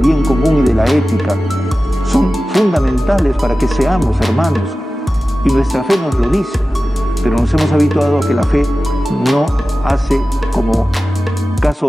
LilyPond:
<<
  \new Staff \with { instrumentName = "Synth bell" } { \time 4/4 \key b \mixolydian \tempo 4 = 143 cis'''2.~ cis'''8 e'''8 | cis'''4 b''8 a''8 cis'''8 dis'''4. | b''1 | cis'''4 b''8 a''8 cis'''8 dis'''4. |
cis'''2.~ cis'''8 e'''8 | cis'''4 b''8 a''8 cis'''8 dis'''4. | b''1 | }
  \new Staff \with { instrumentName = "Synth texture" } { \time 4/4 \key b \mixolydian <a fis' e''>1 | <b a' dis''>1~ | <b a' dis''>1 | <a fis' e''>1~ |
<a fis' e''>1 | <b a' dis''>1~ | <b a' dis''>1 | }
  \new Staff \with { instrumentName = "Ambient pad" } { \time 4/4 \key b \mixolydian <fis cis' e' gis' a'>1 | <a b dis'>1~ | <a b dis'>1 | <fis cis' e' gis' a'>1~ |
<fis cis' e' gis' a'>1 | <a b dis'>1~ | <a b dis'>1 | }
  \new Staff \with { instrumentName = "808-style bass" } { \clef bass \time 4/4 \key b \mixolydian fis,,4. fis,2~ fis,8 | fis,,4. r4 fis,,4 fis,,8~ | fis,,4. fis,4. r4 | fis,,8. a,,8. r4 fis,,8 r8 fis,,8~ |
fis,,4. fis,2~ fis,8 | fis,,4. r4 fis,,4 fis,,8~ | fis,,4. fis,2 fis,,8 | }
  \new DrumStaff \with { instrumentName = "Drums" } \drummode { \time 4/4 hh8 hh8 hh8 <hh bd>8 <hc hh>8 hh16 ss16 hh8 hh8 | <hh bd>8 hh8 hh8 hh8 <hc hh>8 <hh bd>16 ss16 hh8 <hh bd ss>8 | hh8 hh16 ss16 hh8 <hh bd>8 <hc hh>8 hh16 ss16 r4 | \tuplet 3/2 { <hh bd>16 hh16 hh16 hh16 r16 r16 } hh8 hh8 <hc hh>8 <hh bd>16 ss16 hh8 <hh bd ss>8 |
hh8 hh8 hh8 <hh bd>8 <hc hh>8 hh16 ss16 hh8 hh8 | <hh bd>8 hh8 hh8 hh8 <hc hh>8 <hh bd>16 ss16 hh8 <hh bd ss>8 | hh8 hh16 ss16 hh8 <hh bd>8 <hc hh>8 hh16 ss16 \tuplet 3/2 { hh16 r16 r16 <hh bd>16 hh16 r16 } | }
>>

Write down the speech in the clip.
bien común y de la ética son fundamentales para que seamos hermanos, y nuestra fe nos lo dice, pero nos hemos habituado a que la fe no hace como caso